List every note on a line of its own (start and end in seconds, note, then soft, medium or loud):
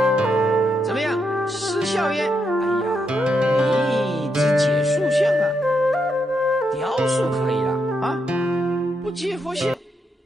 0.00 0.18 C3 medium
0.00 0.69 G3 soft
0.00 0.85 C4 soft
0.00 1.02 D4 soft
0.00 1.17 G4 soft
0.00 0.26 C5 medium
0.18 2.13 A2 medium
0.24 0.90 A4 medium
0.88 0.95 G4 medium
0.95 1.06 G4 medium
1.05 1.23 F4 medium
1.21 1.51 G4 medium
1.52 1.54 G4 medium
1.60 1.70 G4 medium
1.68 1.85 F4 medium
1.81 3.25 G3 medium
1.81 2.15 G4 medium
2.16 2.49 A4 medium
2.48 2.83 F4 medium
2.81 2.97 A4 medium
2.95 3.08 G4 medium
3.08 4.36 C3 medium
3.08 4.00 C5 medium
3.26 4.53 G3 soft
3.42 4.69 C4 soft
3.59 4.86 D4 soft
3.73 5.01 G4 soft
4.35 6.31 D3 medium
4.35 4.97 D5 loud
4.99 5.64 D5 loud
5.62 5.94 C5 medium
5.93 6.11 F5 medium
6.10 6.26 C5 medium
6.26 6.63 C5 medium
6.61 6.76 A4 medium
6.77 6.95 A4 medium
6.93 7.24 C5 medium
6.98 8.28 C3 medium
7.24 7.88 A4 medium
7.24 7.28 C5 medium
7.88 8.25 G4 medium
7.88 7.92 A4 medium
8.26 9.74 F3 soft
8.26 8.89 F4 medium
9.55 9.61 D5 medium
9.59 9.74 C3 medium
9.59 9.74 C5 medium